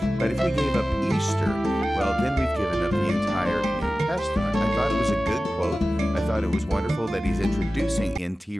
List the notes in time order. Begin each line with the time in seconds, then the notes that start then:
Already playing: E4
0.02 C2 E3 A3 C#4 E4, high conga
0.20 A3 C#4 E4 C5, claves
0.38 C3 E3 G3 C4 E4 E5, high conga
0.56 E3 G3 C4 E4 C5, high conga
0.74 E4, high conga, claves
0.92 G2, high conga
1.10 G4 A4, muted steel-string acoustic guitar stroke, high conga, low conga, claves
1.28 E4, high conga
1.46 D2 E3 G3 C4 E4 G4, high conga
1.64 E3 G3 C4 E4 A4, high conga
1.82 D3 A3 D4 F4 G5, high conga, claves
2.00 A3 D4 F4 D5 F5, high conga
2.19 high conga
2.36 D2 A4 E5, high conga, claves
2.55 D5, muted steel-string acoustic guitar stroke, high conga
2.73 A1 F4, high conga
2.91 G1 D3 A3 D4 F4 C5, high conga
3.09 A3 D4 F4 D5, high conga, claves
3.27 D3 G3 A#3 D4 G4, high conga
3.45 G3 A#3 D4 G4 C5, high conga
3.64 G4, high conga, claves
3.81 D2 A#4, high conga
3.99 A#4, muted steel-string acoustic guitar stroke, high conga, low conga, claves
4.18 G4 C5, high conga
4.35 A1 G3 A#3 D4 G4 D5, high conga
4.53 G3 A#3 D4 G4 A4 C#5, high conga
4.72 E3 A3 C#4 E4, high conga, claves
4.90 A3 C#4 E4 C#5, high conga
5.08 high conga
5.26 E2 A4, high conga, claves
5.45 A4, muted steel-string acoustic guitar stroke, high conga
5.63 E4, high conga
5.72 F4
5.81 D2 E3 A3 C#4 E4, high conga
5.99 A3 C#4 E4 D5, high conga, claves
6.17 D3 F3 A3 D4 E4, high conga
6.35 F3 A3 D4 E4, high conga
6.53 high conga, claves
6.71 D2 A4, high conga
6.89 D4, muted steel-string acoustic guitar stroke, high conga, low conga, claves
7.07 F4, high conga
7.25 A1 F3 A3 D4 E4, high conga
7.43 F3 A3 D4 E4 G4, high conga
7.61 E3 G3 C#4 E4, high conga, claves
7.79 G3 C#4 E4 C#5, high conga
7.98 high conga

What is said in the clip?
But if we gave up Easter, well, then we've given up the entire New Testament. I thought it was a good quote. I thought it was wonderful that he's introducing N.T.